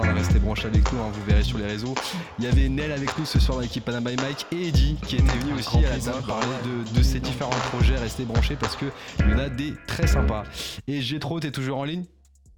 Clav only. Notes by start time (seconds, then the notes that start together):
0.03 C#4 E4 F4 C#5
9.20 C#4 E4 F4 B4
10.03 C#4 E4 F4 B4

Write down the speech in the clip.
Hein. Restez branchés avec nous. hein. Vous verrez sur les réseaux. Il y avait Nel avec nous ce soir dans l'équipe Panama by Mike et Eddie qui était Mmh, venu aussi à la table parler ouais. de, de ces différents projets. Restez branchés parce que il y en a des très sympas. Et Gétro, t'es toujours en ligne?